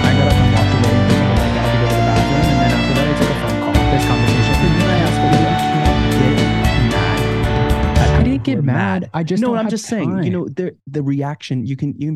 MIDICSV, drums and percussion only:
0, 0, Header, 1, 2, 480
1, 0, Start_track
1, 0, Key_signature, 2, "major"
1, 0, Tempo, 526778
1, 1479, Time_signature, 4, 2, 24, 8
1, 9648, End_track
2, 0, Start_track
2, 0, Title_t, "Drums"
2, 35, Note_on_c, 9, 38, 113
2, 35, Note_on_c, 9, 51, 99
2, 40, Note_on_c, 9, 82, 88
2, 126, Note_off_c, 9, 38, 0
2, 126, Note_off_c, 9, 51, 0
2, 131, Note_off_c, 9, 82, 0
2, 276, Note_on_c, 9, 51, 84
2, 282, Note_on_c, 9, 36, 101
2, 287, Note_on_c, 9, 82, 99
2, 367, Note_off_c, 9, 51, 0
2, 373, Note_off_c, 9, 36, 0
2, 378, Note_off_c, 9, 82, 0
2, 420, Note_on_c, 9, 82, 30
2, 511, Note_off_c, 9, 82, 0
2, 517, Note_on_c, 9, 51, 106
2, 539, Note_on_c, 9, 82, 74
2, 608, Note_off_c, 9, 51, 0
2, 630, Note_off_c, 9, 82, 0
2, 762, Note_on_c, 9, 51, 97
2, 781, Note_on_c, 9, 82, 93
2, 853, Note_off_c, 9, 51, 0
2, 872, Note_off_c, 9, 82, 0
2, 1002, Note_on_c, 9, 38, 116
2, 1002, Note_on_c, 9, 51, 111
2, 1014, Note_on_c, 9, 82, 80
2, 1093, Note_off_c, 9, 38, 0
2, 1093, Note_off_c, 9, 51, 0
2, 1105, Note_off_c, 9, 82, 0
2, 1243, Note_on_c, 9, 49, 95
2, 1247, Note_on_c, 9, 36, 98
2, 1265, Note_on_c, 9, 82, 90
2, 1334, Note_off_c, 9, 49, 0
2, 1338, Note_off_c, 9, 36, 0
2, 1356, Note_off_c, 9, 82, 0
2, 1392, Note_on_c, 9, 82, 26
2, 1483, Note_off_c, 9, 82, 0
2, 1506, Note_on_c, 9, 82, 76
2, 1597, Note_off_c, 9, 82, 0
2, 1731, Note_on_c, 9, 51, 87
2, 1747, Note_on_c, 9, 82, 111
2, 1822, Note_off_c, 9, 51, 0
2, 1838, Note_off_c, 9, 82, 0
2, 1970, Note_on_c, 9, 38, 107
2, 1970, Note_on_c, 9, 51, 96
2, 1988, Note_on_c, 9, 82, 80
2, 2062, Note_off_c, 9, 38, 0
2, 2062, Note_off_c, 9, 51, 0
2, 2079, Note_off_c, 9, 82, 0
2, 2212, Note_on_c, 9, 36, 90
2, 2217, Note_on_c, 9, 51, 80
2, 2226, Note_on_c, 9, 82, 99
2, 2303, Note_off_c, 9, 36, 0
2, 2309, Note_off_c, 9, 51, 0
2, 2317, Note_off_c, 9, 82, 0
2, 2458, Note_on_c, 9, 51, 103
2, 2461, Note_on_c, 9, 82, 72
2, 2549, Note_off_c, 9, 51, 0
2, 2552, Note_off_c, 9, 82, 0
2, 2693, Note_on_c, 9, 51, 76
2, 2696, Note_on_c, 9, 82, 84
2, 2784, Note_off_c, 9, 51, 0
2, 2788, Note_off_c, 9, 82, 0
2, 2930, Note_on_c, 9, 82, 93
2, 2932, Note_on_c, 9, 38, 107
2, 2932, Note_on_c, 9, 51, 100
2, 3021, Note_off_c, 9, 82, 0
2, 3024, Note_off_c, 9, 38, 0
2, 3024, Note_off_c, 9, 51, 0
2, 3167, Note_on_c, 9, 82, 99
2, 3185, Note_on_c, 9, 51, 69
2, 3258, Note_off_c, 9, 82, 0
2, 3276, Note_off_c, 9, 51, 0
2, 3295, Note_on_c, 9, 82, 30
2, 3386, Note_off_c, 9, 82, 0
2, 3410, Note_on_c, 9, 82, 91
2, 3416, Note_on_c, 9, 36, 120
2, 3419, Note_on_c, 9, 51, 115
2, 3501, Note_off_c, 9, 82, 0
2, 3507, Note_off_c, 9, 36, 0
2, 3510, Note_off_c, 9, 51, 0
2, 3657, Note_on_c, 9, 82, 116
2, 3666, Note_on_c, 9, 51, 81
2, 3748, Note_off_c, 9, 82, 0
2, 3757, Note_off_c, 9, 51, 0
2, 3888, Note_on_c, 9, 82, 87
2, 3901, Note_on_c, 9, 38, 115
2, 3901, Note_on_c, 9, 51, 91
2, 3979, Note_off_c, 9, 82, 0
2, 3992, Note_off_c, 9, 38, 0
2, 3992, Note_off_c, 9, 51, 0
2, 4130, Note_on_c, 9, 82, 97
2, 4135, Note_on_c, 9, 36, 94
2, 4140, Note_on_c, 9, 51, 78
2, 4221, Note_off_c, 9, 82, 0
2, 4226, Note_off_c, 9, 36, 0
2, 4231, Note_off_c, 9, 51, 0
2, 4252, Note_on_c, 9, 82, 28
2, 4343, Note_off_c, 9, 82, 0
2, 4366, Note_on_c, 9, 82, 77
2, 4376, Note_on_c, 9, 51, 122
2, 4457, Note_off_c, 9, 82, 0
2, 4467, Note_off_c, 9, 51, 0
2, 4609, Note_on_c, 9, 82, 86
2, 4619, Note_on_c, 9, 51, 85
2, 4700, Note_off_c, 9, 82, 0
2, 4710, Note_off_c, 9, 51, 0
2, 4848, Note_on_c, 9, 82, 75
2, 4857, Note_on_c, 9, 38, 111
2, 4857, Note_on_c, 9, 51, 106
2, 4940, Note_off_c, 9, 82, 0
2, 4948, Note_off_c, 9, 38, 0
2, 4948, Note_off_c, 9, 51, 0
2, 5093, Note_on_c, 9, 51, 74
2, 5093, Note_on_c, 9, 82, 90
2, 5184, Note_off_c, 9, 51, 0
2, 5184, Note_off_c, 9, 82, 0
2, 5216, Note_on_c, 9, 82, 27
2, 5307, Note_off_c, 9, 82, 0
2, 5334, Note_on_c, 9, 82, 74
2, 5336, Note_on_c, 9, 36, 127
2, 5336, Note_on_c, 9, 51, 119
2, 5425, Note_off_c, 9, 82, 0
2, 5427, Note_off_c, 9, 36, 0
2, 5427, Note_off_c, 9, 51, 0
2, 5571, Note_on_c, 9, 82, 102
2, 5573, Note_on_c, 9, 51, 88
2, 5662, Note_off_c, 9, 82, 0
2, 5664, Note_off_c, 9, 51, 0
2, 5689, Note_on_c, 9, 82, 33
2, 5780, Note_off_c, 9, 82, 0
2, 5804, Note_on_c, 9, 82, 73
2, 5812, Note_on_c, 9, 38, 117
2, 5812, Note_on_c, 9, 51, 103
2, 5895, Note_off_c, 9, 82, 0
2, 5903, Note_off_c, 9, 38, 0
2, 5903, Note_off_c, 9, 51, 0
2, 6052, Note_on_c, 9, 82, 94
2, 6056, Note_on_c, 9, 51, 79
2, 6057, Note_on_c, 9, 36, 95
2, 6143, Note_off_c, 9, 82, 0
2, 6147, Note_off_c, 9, 51, 0
2, 6148, Note_off_c, 9, 36, 0
2, 6182, Note_on_c, 9, 82, 28
2, 6273, Note_off_c, 9, 82, 0
2, 6295, Note_on_c, 9, 51, 118
2, 6298, Note_on_c, 9, 82, 65
2, 6386, Note_off_c, 9, 51, 0
2, 6389, Note_off_c, 9, 82, 0
2, 6536, Note_on_c, 9, 51, 80
2, 6537, Note_on_c, 9, 82, 87
2, 6627, Note_off_c, 9, 51, 0
2, 6629, Note_off_c, 9, 82, 0
2, 6659, Note_on_c, 9, 82, 31
2, 6750, Note_off_c, 9, 82, 0
2, 6771, Note_on_c, 9, 82, 67
2, 6777, Note_on_c, 9, 36, 63
2, 6862, Note_off_c, 9, 82, 0
2, 6868, Note_off_c, 9, 36, 0
2, 6891, Note_on_c, 9, 47, 84
2, 6982, Note_off_c, 9, 47, 0
2, 7015, Note_on_c, 9, 82, 89
2, 7016, Note_on_c, 9, 36, 89
2, 7106, Note_off_c, 9, 82, 0
2, 7107, Note_off_c, 9, 36, 0
2, 7137, Note_on_c, 9, 43, 86
2, 7144, Note_on_c, 9, 82, 28
2, 7228, Note_off_c, 9, 43, 0
2, 7235, Note_off_c, 9, 82, 0
2, 7249, Note_on_c, 9, 57, 99
2, 7255, Note_on_c, 9, 36, 127
2, 7263, Note_on_c, 9, 82, 82
2, 7340, Note_off_c, 9, 57, 0
2, 7346, Note_off_c, 9, 36, 0
2, 7354, Note_off_c, 9, 82, 0
2, 9648, End_track
0, 0, End_of_file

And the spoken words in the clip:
I got up and walked away and pretended like I had to go to the bathroom. And then after that, I took a phone call, this conversation, But and then I asked for the know, bill. You can't get mad at people I didn't get are mad. I just no, I'm just saying, you know, the the reaction, you can you can